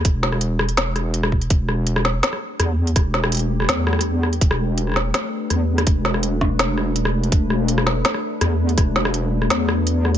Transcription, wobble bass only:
X:1
M:4/4
L:1/8
Q:1/4=165
K:Em
V:1 name="Wobble bass" clef=bass
E,,,4 E,,,4 | E,,,4 z2 E,,2 | E,,,4 E,,4 | E,,,4 z2 E,,2 |
E,,,4 E,,,4 | E,,,4 z2 E,,2 | E,,,4 E,,4 |]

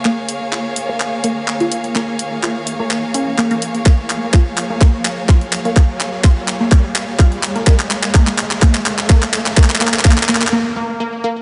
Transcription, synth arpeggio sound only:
X:1
M:4/4
L:1/16
Q:"Swing 16ths" 1/4=126
K:Bbm
V:1 name="Synth arpeggio sound"
B, z3 F z2 B, z2 B, z2 F z2 | B, z3 F z2 B, z2 D z B, B, z2 | B, z3 F z2 B, B, z3 F z2 B, | B, z3 F z2 B, B, z3 F z2 B, |
B, z3 B, z3 B, z3 B, z3 | B, z B, z B, z B, z B, z B, z B, z B, z |]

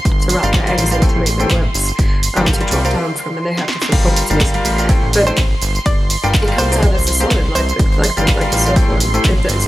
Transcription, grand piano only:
X:1
M:4/4
L:1/16
Q:"Swing 16ths" 1/4=124
K:Gdor
V:1 name="Grand piano"
z3 [G,FGBdf] [G,FGBdf] [G,FGBdf]2 [FGBdf] [A,EGAcg] z2 [A,EGAcg] z4 | z3 [G,FGBdg] [FGBd] [G,FGBdf]2 [CFGBdf] z8 | [G,FGBdf]3 [G,FGBdf] [G,FGd] [G,FGBdf]2 [FGBdf] [A,EGAcg] z2 [A,EGAcg] z4 | z3 [G,FGBdg] [G,FGBf] [G,FGBdf]2 [CFGBdf] z3 [CFGBcf] z4 |
z3 [G,FGBdf] [Ff] [G,FGBdf]2 [FGBdf] [A,EGAcg] z2 [A,EGAcg] z4 |]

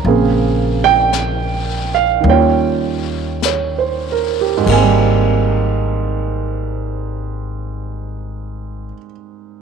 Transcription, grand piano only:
X:1
M:4/4
L:1/16
Q:"Swing" 1/4=48
K:Ab
V:1 name="Grand piano"
z2 g4 f2 g4 d c B G | a16 |]
V:2 name="Grand piano"
[D,B,CA]8 [E,G,DFd]8 | [A,,G,A,B,C]16 |]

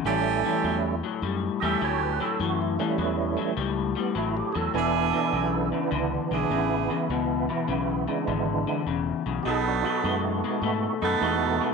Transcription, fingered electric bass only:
X:1
M:4/4
L:1/8
Q:"Swing" 1/4=102
K:A
V:1 name="Fingered electric bass" clef=bass
A,,,2 E,,2 F,, E,, D,,2 | F,,2 E,,2 C,,2 A,,, E,, | E,,,2 B,,,2 C,, B,,, A,,,2 | C,,2 B,,,2 G,,,2 E,,, B,,, |
B,,,2 F,,2 G,, F,, E,,2 |]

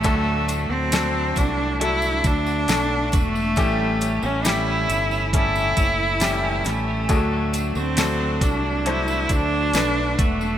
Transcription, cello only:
X:1
M:4/4
L:1/16
Q:1/4=68
K:Dmix
V:1 name="Cello"
A,3 C3 D2 E2 D4 A,2- | A,3 ^C E4 E6 A,2- | A,3 C3 D2 E2 D4 A,2 |]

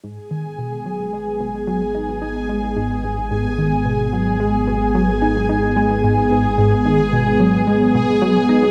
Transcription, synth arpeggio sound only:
X:1
M:4/4
L:1/8
Q:1/4=110
K:G#m
V:1 name="Synth arpeggio sound" clef=bass
G,, D, B,, F, G, B,, F, D | D G, G,, G,, G,, D, B,, F, | G, B,, F, D D G, G,, G,, | G,, D, B,, F, G, B,, F, D |]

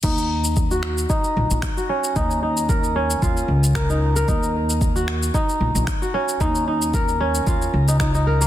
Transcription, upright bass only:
X:1
M:4/4
L:1/16
Q:"Swing 16ths" 1/4=113
K:Ebm
V:1 name="Upright bass" clef=bass
E,,8 z2 B,,, B,,, z4 | E,,8 E,, z D,,6 | E,,8 z2 B,,, B,,, z4 | E,,8 E,, z D,,6 |]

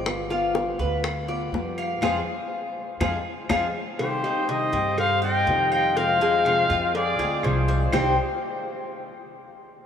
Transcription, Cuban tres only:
X:1
M:4/4
L:1/8
Q:1/4=122
K:Cm
V:1 name="Cuban tres"
d F2 =B2 d2 f | [FAc] z3 [FAc] z [FAc] z | z E2 G2 c2 f | F A2 F2 A2 c |
[CGc] z6 z |]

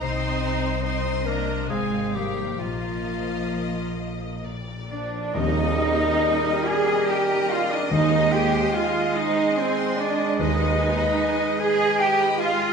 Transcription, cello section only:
X:1
M:3/4
L:1/16
Q:1/4=71
K:Eb
V:1 name="Cello section"
C4 C2 B,2 A,2 G,2 | F,8 z2 D2 | E6 A2 G2 F D | E2 G2 F2 E2 C2 D2 |
E6 A2 G2 F2 |]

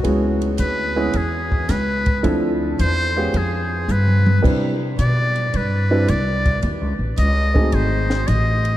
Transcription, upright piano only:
X:1
M:4/4
L:1/8
Q:"Swing" 1/4=110
K:C#phr
V:1 name="Upright piano"
[G,B,CEG]3 [G,B,CEG] z4 | [=F,=CDEA]3 [G,B,^C=F=G] z4 | [=G,=CDEB] z4 [G,CDEB] z2 | z3 [F,A,=C^DG]3 z2 |]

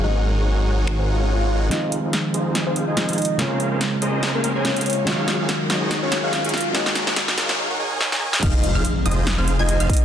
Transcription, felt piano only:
X:1
M:4/4
L:1/8
Q:"Swing 16ths" 1/4=143
K:Fphr
V:1 name="Felt piano"
[G,B,DEA]8 | [E,F,A,CF]6 [E,F,A,CF]2 | [D,A,B,CF]6 [D,A,B,CF]2 | [E,G,A,DF]6 [E,G,A,DF]2 |
[E,A,B,DG]4 z4 | z8 |]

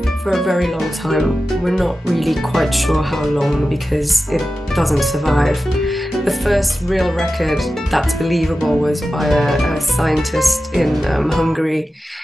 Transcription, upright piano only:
X:1
M:4/4
L:1/8
Q:"Swing" 1/4=208
K:D
V:1 name="Upright piano"
z2 [F,A,B,E] z4 z | [G,^A,CE] z4 z [G,A,CF]2 | z2 [A,CDF]3 z3 | [A,D^DG] z4 [A,=D^DG]3 |
z4 [G,B,DF] z3 | z2 [G,B,CF]3 z3 | z4 [A,B,EF] z3 | z3 [^A,CDE] z4 |
z2 [F,A,CDE] z4 z | z2 [F,A,B,=CE] z4 z |]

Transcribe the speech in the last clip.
for a very long time. We're not really quite sure how long because it doesn't survive. The first real record that's believable was by a, a scientist in um, Hungary,